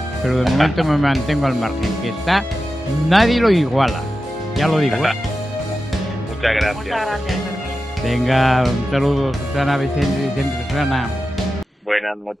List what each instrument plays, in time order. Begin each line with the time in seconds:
Already playing: tonewheel organ D#3 G3 A#3 G4, grand piano D#3 A#3 G4 A#4 D#5, french horn section F3 F4, overdriven electric guitar G3 A#3 D#4 G4, violin section G5
0.13 fingered electric bass D#2, grand piano A#3 G4 D#5, violin section D#5, floor tom, hi-hat pedal, open hi-hat
0.45 fingered electric bass D#2, overdriven electric guitar G3 A#3 D#4 G4, grand piano A#3 G4 D#5, kick, snare, hi-hat pedal, open hi-hat
0.64 floor tom
0.80 fingered electric bass C2, grand piano A#3 G4 D#5, overdriven electric guitar A#3 D#4 G4, hi-hat pedal, open hi-hat
0.98 floor tom
1.14 fingered electric bass C#2, overdriven electric guitar C#3 G#3 C#4 E4 G#4, tonewheel organ C#3 E3 G#3 C#4, grand piano C#3 G#3 E4 C#5, french horn section E3 E4, kick, hi-hat pedal, open hi-hat
1.49 grand piano G#3 E4 C#5, violin section C#5, hi-hat pedal, open hi-hat
1.66 fingered electric bass C#2
1.83 overdriven electric guitar G#3 C#4 E4 G#4, grand piano G#3 E4 C#5, kick, snare, hi-hat pedal, open hi-hat
2.16 fingered electric bass C#2, grand piano G#3 E4 C#5, overdriven electric guitar C#4 E4 G#4, hi-hat pedal, open hi-hat
2.34 violin section E5
2.50 fingered electric bass C#2, grand piano G#3 E4 C5, overdriven electric guitar G#3 C#4 E4 G#4, violin section D#5, kick, hi-hat pedal, open hi-hat
2.85 fingered electric bass C#2, grand piano G#3 E4 C#5, violin section C#5, floor tom, hi-hat pedal, open hi-hat
3.19 fingered electric bass C#2, french horn section E3 D#4, overdriven electric guitar G#3 C#4 E4 G#4, grand piano G#3 E4 C#5, kick, snare, hi-hat pedal, open hi-hat
3.53 fingered electric bass G1, grand piano G#3 E4 C#5, overdriven electric guitar C#4 E4 G#4, hi-hat pedal, open hi-hat
3.71 floor tom
3.87 fingered electric bass G#1, grand piano G#2 A#3 G#4 C5, tonewheel organ C3 A#3 D#4, french horn section F3 F4, overdriven electric guitar G#3 C4 D#4 A#4, kick, hi-hat pedal, open hi-hat
4.22 grand piano A#3 G#4 C5, violin section C5, hi-hat pedal, open hi-hat
4.39 fingered electric bass G#1, snare
4.55 overdriven electric guitar G#3 C4 D#4 A#4, grand piano A#3 G#4 D#5, violin section F5, kick, snare, hi-hat pedal, open hi-hat
4.89 fingered electric bass G#1, grand piano A#3 G#4 C5, overdriven electric guitar C4 D#4 A#4, hi-hat pedal, open hi-hat
5.23 fingered electric bass G#1, overdriven electric guitar G#3 C4 D#4 A#4, grand piano A#3 G#4 C5, violin section D#5, kick, hi-hat pedal, open hi-hat
5.58 fingered electric bass G#1, french horn section D#3 D#4, grand piano A#3 G#4 D#5, floor tom, hi-hat pedal, open hi-hat
5.92 fingered electric bass G#1, overdriven electric guitar G#3 C4 D#4 A#4, grand piano A#3 G#4 C5, violin section C#5, kick, snare, hi-hat pedal, open hi-hat
6.10 floor tom
6.25 fingered electric bass C#2, grand piano C#3 C#4 G#4 D#5, tonewheel organ D#3 C#4 G#4, french horn section G#3 G#4, overdriven electric guitar C#4 D#4 G#4, hi-hat pedal, open hi-hat
6.44 floor tom
6.60 overdriven electric guitar C#3 G#3 C#4 D#4 G#4, kick, hi-hat pedal, open hi-hat
6.95 grand piano C#4 G#4 D#5, violin section C#5, hi-hat pedal, open hi-hat
7.13 fingered electric bass C#2, snare
7.28 overdriven electric guitar G#3 C#4 D#4 G#4, grand piano C#4 G#4 D#5, violin section F5, kick, snare, hi-hat pedal, open hi-hat
7.62 fingered electric bass C#2, grand piano C#4 G#4 C5, overdriven electric guitar C#4 D#4 G#4, hi-hat pedal, open hi-hat
7.97 fingered electric bass C#2, overdriven electric guitar G#3 C#4 D#4 G#4, grand piano C#4 G#4 D#5, violin section D#5, kick, hi-hat pedal, open hi-hat
8.31 fingered electric bass C#2, grand piano C#4 G#4 D#5, floor tom, hi-hat pedal, open hi-hat
8.65 fingered electric bass C#2, overdriven electric guitar G#3 C#4 D#4 G#4, grand piano C#4 G#4 D#5, violin section C#5, kick, snare, hi-hat pedal, open hi-hat
8.83 floor tom
8.99 fingered electric bass C#2, grand piano C#4 G#4 D#5, overdriven electric guitar C#4 D#4 G#4, hi-hat pedal, open hi-hat
9.17 floor tom
9.33 fingered electric bass D#2, overdriven electric guitar D#3 G3 A#3 D#4 G4, grand piano D#3 A#3 G4 D#5, french horn section F3 F4, tonewheel organ G3 A#3 G4, violin section C#5, kick, hi-hat pedal, open hi-hat
9.67 grand piano A#3 G4 D#5, hi-hat pedal, open hi-hat
9.84 fingered electric bass D#2, violin section D#5
10.01 overdriven electric guitar G3 A#3 D#4 G4, grand piano A#3 G4 D#5, kick, snare, hi-hat pedal, open hi-hat
10.35 fingered electric bass D#2, grand piano A#3 G4 D#5, overdriven electric guitar A#3 D#4 G4, violin section F5, hi-hat pedal, open hi-hat
10.69 fingered electric bass D#2, overdriven electric guitar G3 A#3 D#4 G4, grand piano A#3 G4 D#5, violin section G5, kick, hi-hat pedal, open hi-hat
11.03 fingered electric bass D#2, french horn section D#3 D#4, grand piano A#3 G4 A#4, violin section D#5, floor tom, hi-hat pedal, open hi-hat
11.37 fingered electric bass D#2, overdriven electric guitar G3 A#3 D#4 G4, grand piano A#3 G4 D#5, kick, snare, hi-hat pedal, open hi-hat
11.56 floor tom